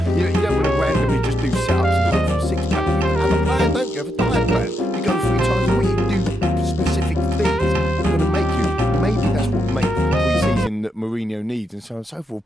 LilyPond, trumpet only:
\new Staff \with { instrumentName = "Trumpet" } { \time 4/4 \key ees \mixolydian \tempo 4 = 203 r4 aes'4 des''4 c''8 bes'8 | r4 c''4 f''4 ees''8 d''8 | r4 g'4 c''8 bes'4 bes'8 | bes'8 r4. bes'8 bes'8 bes'8 r8 |
r4 g'4 c''4 bes'8 aes'8~ | aes'8 r2. r8 | r4 bes'8 c''4. aes'8 g'8~ | g'2.~ g'8 r8 |
r4 bes'4 ees''4 des''8 c''8 | }